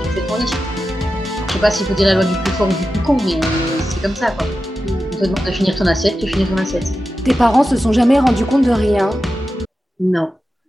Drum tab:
CC |----------------|----------------|x---------------|----------------|
HH |xxoxxxoxx-oxx-ox|xxoxxxoxxxoxx-ox|x-xxxxxxxxxxx-xx|x-xxxxxxxxxxx-xx|
CP |----x-------x---|----x-------x---|----------------|----------------|
SD |----o-------o---|----o-o-----o---|----o-------o---|----o-o-----o---|
T1 |----------------|------------oo--|----------------|----------------|
T2 |----------------|---------------o|----------------|----------------|
CG |--o---o--o---o--|--o---o---------|----------------|----------------|
BD |o---o---o---o---|o---o---o---o---|o---o---o---o---|o---o---o---o---|

CC |----------------|
HH |x-xxxxxxxxxxx-xx|
CP |----------------|
SD |----o-------o---|
T1 |----------------|
T2 |----------------|
CG |----------------|
BD |o---o---o---o---|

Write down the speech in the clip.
tu fais ton lit. Alors, je sais pas s'il faut dire la loi du plus fort ou du plus con, mais c'est comme ça, quoi. Hmm. On te demande de finir ton assiette, tu finis ton assiette. Tes parents se sont jamais rendus compte de rien? Non.